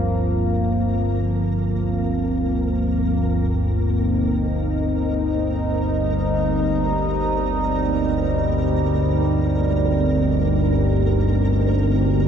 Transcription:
0.00 12.28 G1 medium
0.00 12.28 D2 medium
0.00 3.97 G2 medium
0.00 3.98 F3 medium
0.00 8.07 A#3 medium
0.00 12.28 A#3 medium
0.00 12.28 C4 medium
0.00 12.28 A#4 medium
3.98 12.28 D#4 medium
5.24 12.28 G3 medium

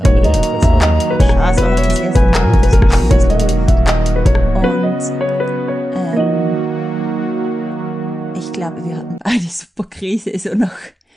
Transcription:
0.03 0.26 D#1 loud
0.03 1.56 D#3 medium
0.03 1.56 F#3 medium
0.03 1.54 A#3 medium
0.03 1.56 A#3 medium
0.03 1.55 D#4 medium
0.03 6.13 F#4 medium
0.03 1.56 F#4 medium
0.03 0.22 C#5 loud
0.03 kick loud
0.03 closed hi-hat medium
0.24 0.35 D#2 loud
0.24 0.60 D#5 medium
0.24 1.16 A#5 medium
0.24 closed hi-hat soft
0.34 0.43 D#1 loud
0.34 closed hi-hat medium
0.43 closed hi-hat medium
0.62 0.99 D#2 loud
0.62 0.79 E5 medium
0.62 kick loud
0.62 closed hi-hat medium
0.82 1.09 D#5 medium
0.82 cross-stick medium
0.82 clap loud
0.82 closed hi-hat medium
1.00 closed hi-hat medium
1.10 1.19 B4 medium
1.20 1.56 D#1 loud
1.20 1.56 C#5 medium
1.20 1.38 G#5 medium
1.20 kick loud
1.20 closed hi-hat medium
1.29 cross-stick loud
1.39 1.57 F#5 medium
1.56 1.95 E1 loud
1.56 3.09 E3 medium
1.56 6.13 F#3 medium
1.56 3.07 B3 medium
1.56 3.09 B3 medium
1.56 3.08 E4 medium
1.56 3.09 F#4 medium
1.56 1.75 B4 loud
1.56 2.12 E5 loud
1.56 closed hi-hat medium
1.77 2.13 C#5 medium
1.77 closed hi-hat medium
1.84 closed hi-hat medium
1.90 closed hi-hat medium
1.96 closed hi-hat medium
2.15 2.46 E1 loud
2.15 2.32 B4 medium
2.15 3.07 G#5 medium
2.15 kick loud
2.15 closed hi-hat medium
2.34 2.61 A#4 medium
2.34 cross-stick medium
2.34 clap loud
2.34 closed hi-hat medium
2.44 2.53 B2 loud
2.53 2.72 E1 loud
2.53 kick loud
2.53 closed hi-hat soft
2.63 2.71 B4 medium
2.63 closed hi-hat medium
2.73 2.82 E1 loud
2.73 3.09 A#4 medium
2.73 kick loud
2.73 closed hi-hat medium
2.82 3.03 E1 loud
2.82 kick loud
2.82 cross-stick loud
2.92 clap loud
2.92 open hi-hat medium
3.01 3.10 B1 loud
3.09 3.51 D#1 loud
3.09 4.62 D#3 medium
3.09 4.60 A#3 medium
3.09 4.62 A#3 medium
3.09 4.61 D#4 medium
3.09 4.62 F#4 medium
3.09 3.28 C#5 loud
3.09 kick loud
3.09 closed hi-hat medium
3.30 3.66 D#5 medium
3.30 closed hi-hat soft
3.40 closed hi-hat medium
3.49 3.67 E1 loud
3.49 closed hi-hat medium
3.68 4.23 D#1 loud
3.68 3.85 E5 medium
3.68 kick loud
3.68 closed hi-hat medium
3.87 4.14 D#5 medium
3.87 cross-stick medium
3.87 clap loud
3.87 closed hi-hat medium
4.06 closed hi-hat medium
4.16 4.24 B4 medium
4.26 4.46 D#1 loud
4.26 4.62 C#5 medium
4.26 kick loud
4.26 closed hi-hat medium
4.35 cross-stick loud
4.45 4.63 C#1 loud
4.62 6.15 C#3 medium
4.62 6.13 B3 medium
4.62 6.15 B3 medium
4.62 6.13 C#4 medium
4.62 6.14 F#4 medium
4.62 4.81 B4 loud
4.83 5.19 D#5 medium
5.21 5.38 C#5 medium
5.40 5.67 B4 medium
5.68 6.13 C#5 medium
6.13 9.18 D#3 medium
6.13 9.18 F#3 medium
6.13 9.18 A#3 medium
6.13 9.18 D#4 medium
6.13 9.18 F#4 medium
6.13 7.27 D#5 medium
6.20 9.18 F#4 medium

